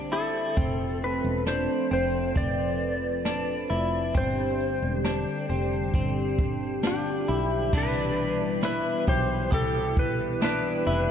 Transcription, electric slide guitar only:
0.13 0.98 A4 medium
1.04 1.48 B4 medium
1.48 1.92 C5 medium
1.93 2.37 C5 medium
2.37 4.17 D5 loud
4.17 6.81 C5 medium
6.87 7.78 G4 medium
7.77 8.64 B4 loud
8.65 9.09 B4 medium
9.09 9.50 C5 loud
9.54 9.99 A4 loud
9.99 10.43 B4 loud
10.44 11.11 B4 loud

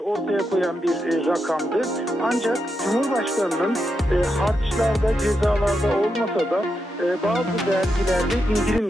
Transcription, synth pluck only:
0.15 0.22 F4 medium
0.28 0.34 F4 medium
0.39 0.43 A#4 loud
0.52 0.58 F4 medium
0.63 0.70 F5 medium
0.87 0.91 F4 medium
1.59 1.66 F5 medium
1.72 1.75 G#4 medium
1.83 1.87 F4 medium
2.07 2.14 F4 medium
2.20 2.26 F4 medium
2.31 2.35 A#4 loud
2.44 2.50 F4 medium
2.55 2.62 F5 medium
2.79 2.83 F4 medium
3.51 3.58 F5 medium
3.64 3.67 G4 medium
3.75 3.79 F4 medium
3.99 4.06 F4 medium
4.11 4.18 F4 medium
4.23 4.27 A#4 loud
4.36 4.42 F4 medium
4.47 4.54 F5 medium
4.71 4.75 F4 medium
5.43 5.50 F5 medium
5.56 5.59 G#4 loud
5.67 5.71 F4 medium
5.91 5.98 F4 medium
6.03 6.10 F4 medium
6.15 6.19 A#4 loud
6.27 6.34 F4 medium
6.39 6.46 F5 medium
6.63 6.67 F4 medium
7.24 7.33 F3 medium
7.35 7.45 F5 medium
7.47 7.51 F3 medium
7.59 7.66 C4 medium
7.72 7.78 C5 medium
7.83 7.90 F4 medium
7.96 8.02 F4 medium
8.07 8.11 A#4 loud
8.20 8.26 F4 medium
8.31 8.38 F5 medium
8.55 8.59 F4 medium

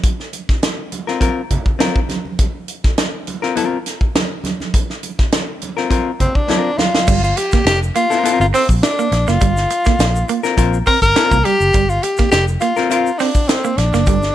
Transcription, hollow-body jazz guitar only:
1.07 1.19 C4 medium
1.07 1.20 F4 medium
1.07 1.21 A#4 medium
1.20 1.40 C4 medium
1.20 1.41 F4 medium
1.20 1.41 A#4 loud
1.79 1.99 C4 medium
1.79 2.00 F4 medium
1.79 2.00 A#4 medium
3.42 3.54 C4 medium
3.42 3.56 F4 medium
3.42 3.56 A#4 medium
3.56 3.77 C4 medium
3.56 3.77 F4 medium
3.56 3.78 A#4 medium
5.77 5.89 C4 medium
5.77 5.90 F4 medium
5.77 5.90 A#4 medium
5.90 6.10 C4 medium
5.90 6.10 F4 medium
5.90 6.11 A#4 loud
6.48 6.70 C4 medium
6.48 6.70 F4 medium
6.48 6.71 A#4 medium
8.10 8.22 C4 medium
8.10 8.24 F4 medium
8.10 8.24 A#4 medium
8.24 8.45 C4 medium
8.24 8.45 F4 loud
8.24 8.46 A#4 loud
10.43 10.56 C4 medium
10.43 10.57 F4 medium
10.43 10.57 A#4 medium
10.57 10.77 C4 medium
10.57 10.77 F4 loud
10.57 10.78 A#4 loud
11.16 11.36 C4 medium
11.16 11.37 F4 loud
11.16 11.37 A#4 loud
12.76 12.88 C4 medium
12.76 12.89 F4 medium
12.76 12.90 A#4 medium
12.90 13.10 C4 medium
12.90 13.10 F4 loud
12.90 13.11 A#4 medium

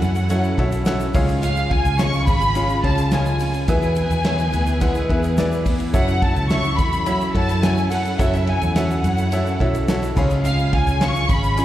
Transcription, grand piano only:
0.00 1.16 C#3 medium
0.00 0.30 E4 loud
0.00 0.30 F#4 medium
0.00 0.30 A4 medium
0.00 0.30 C#5 medium
0.00 0.59 E5 loud
0.00 0.30 F#5 medium
0.30 0.55 E4 medium
0.30 0.55 F#4 medium
0.30 0.55 A4 medium
0.30 0.55 C#5 medium
0.30 0.55 F#5 medium
0.58 0.83 E4 medium
0.58 0.83 F#4 medium
0.58 0.83 A4 medium
0.58 0.84 C#5 medium
0.58 0.84 E5 medium
0.86 1.15 E4 medium
0.86 1.15 F#4 medium
0.86 1.15 A4 medium
0.86 1.14 C#5 medium
0.86 1.15 F#5 loud
1.15 1.96 G#2 medium
1.15 1.90 C#4 loud
1.15 1.90 F4 medium
1.15 1.90 G#4 medium
1.15 1.90 C#5 medium
1.15 1.90 F5 loud
1.99 2.49 C#4 medium
1.99 2.49 F4 medium
1.99 2.50 G#4 medium
1.99 2.50 C#5 medium
1.99 2.50 G#5 medium
2.55 2.81 C#4 medium
2.55 2.81 F4 medium
2.55 2.81 G#4 medium
2.55 2.81 C#5 medium
2.55 2.81 F5 medium
2.84 3.09 C#4 medium
2.84 3.09 F4 medium
2.84 3.09 G#4 medium
2.84 3.09 C#5 medium
2.84 3.09 F5 medium
3.12 3.62 C#4 medium
3.12 3.62 F4 medium
3.12 3.62 G#4 medium
3.12 3.62 C#5 medium
3.12 3.63 G#5 medium
3.68 4.49 B2 medium
3.68 4.19 B3 medium
3.68 4.19 E4 medium
3.68 4.19 G#4 medium
3.68 4.19 B4 medium
3.68 4.19 E5 loud
4.25 4.75 B3 medium
4.25 4.75 E4 medium
4.25 4.75 G#4 medium
4.25 4.75 B4 medium
4.25 4.75 C#5 medium
4.81 5.06 B3 medium
4.81 5.06 E4 medium
4.81 5.06 G#4 medium
4.81 5.06 B4 medium
4.81 5.06 F#5 loud
5.09 5.35 B3 medium
5.09 5.35 E4 medium
5.09 5.35 G#4 medium
5.09 5.35 B4 medium
5.09 5.35 E5 medium
5.38 5.88 B3 medium
5.38 5.88 E4 medium
5.38 5.88 G#4 medium
5.38 5.88 B4 medium
5.38 5.88 D5 medium
5.93 6.74 C#3 medium
5.93 6.44 E4 medium
5.93 6.44 F#4 medium
5.93 6.44 A4 medium
5.93 6.44 C#5 medium
5.93 6.44 E5 loud
6.50 7.00 E4 medium
6.50 7.00 F#4 medium
6.50 7.01 A4 medium
6.50 7.01 C#5 medium
6.50 7.01 E5 medium
7.06 7.32 E4 medium
7.06 7.32 F#4 medium
7.06 7.32 A4 medium
7.06 7.32 C#5 medium
7.06 7.32 F#5 medium
7.34 7.60 E4 medium
7.34 7.60 F#4 medium
7.34 7.60 A4 medium
7.34 7.60 C#5 medium
7.34 7.60 F#5 medium
7.62 8.13 E4 medium
7.62 8.13 F#4 medium
7.62 8.13 A4 medium
7.62 8.13 C#5 medium
7.62 8.13 F#5 medium
8.19 9.00 C#3 medium
8.19 8.69 E4 medium
8.19 8.69 F#4 medium
8.19 8.69 A4 medium
8.19 8.70 C#5 medium
8.19 8.70 F#5 loud
8.75 9.26 E4 medium
8.75 9.26 F#4 medium
8.75 9.26 A4 medium
8.75 9.26 C#5 medium
8.75 9.26 E5 medium
9.32 9.57 E4 medium
9.32 9.57 F#4 medium
9.32 9.57 A4 medium
9.32 9.57 C#5 medium
9.32 9.57 E5 medium
9.60 9.85 E4 medium
9.60 9.85 F#4 medium
9.60 9.85 A4 medium
9.60 9.85 C#5 medium
9.60 9.86 E5 medium
9.89 10.17 E4 medium
9.89 10.17 F#4 medium
9.89 10.17 A4 medium
9.89 10.16 C#5 medium
9.89 10.17 E5 medium
9.89 10.15 F#5 medium
10.17 10.97 G#2 medium
10.17 10.92 C#4 medium
10.17 10.92 F4 medium
10.17 10.92 G#4 medium
10.17 10.92 C#5 medium
10.17 10.92 F5 loud
10.17 10.43 B5 medium
11.01 11.51 C#4 medium
11.01 11.51 F4 medium
11.01 11.51 G#4 medium
11.01 11.51 C#5 medium
11.01 11.52 F5 medium
11.57 11.64 C#4 medium
11.57 11.64 F4 medium
11.57 11.64 G#4 medium
11.57 11.64 C#5 medium
11.57 11.64 G#5 medium

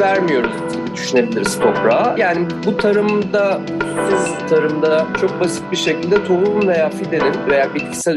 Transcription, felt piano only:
0.00 1.57 A3 medium
0.00 1.58 D4 medium
0.00 1.59 B4 medium
0.00 1.58 G5 medium
1.60 1.71 A3 medium
1.60 1.71 D4 medium
1.60 1.72 G4 medium
1.60 1.72 B4 medium
1.74 1.83 A3 medium
1.74 1.83 D4 medium
1.74 1.83 G4 medium
1.74 1.83 B4 loud
3.96 4.07 A3 medium
3.96 4.07 D4 medium
3.96 4.07 G4 medium
3.96 4.08 B4 medium
4.08 6.27 A3 medium
4.08 6.28 D4 medium
4.08 6.29 G5 medium
4.12 6.29 B4 medium
7.19 7.26 A3 medium
7.19 7.27 D4 medium
7.19 7.27 G4 medium
7.19 7.27 B4 loud

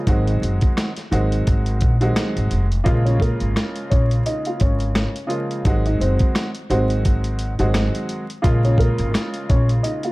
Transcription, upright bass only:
0.07 0.34 G#1 loud
0.42 0.58 F#1 loud
1.12 1.39 G#1 medium
1.47 1.82 G#1 loud
1.82 2.09 A#1 loud
2.36 2.48 G#1 medium
2.51 2.79 F1 medium
2.86 3.29 A#1 loud
3.41 3.53 G#1 medium
3.92 4.19 A#1 medium
4.61 5.04 G#1 medium
5.65 5.93 G#1 loud
6.00 6.16 F#1 loud
6.70 7.56 G#1 loud
7.60 7.87 G#1 medium
8.44 8.87 A#1 loud
8.99 9.11 G#1 loud
9.50 9.77 A#1 medium

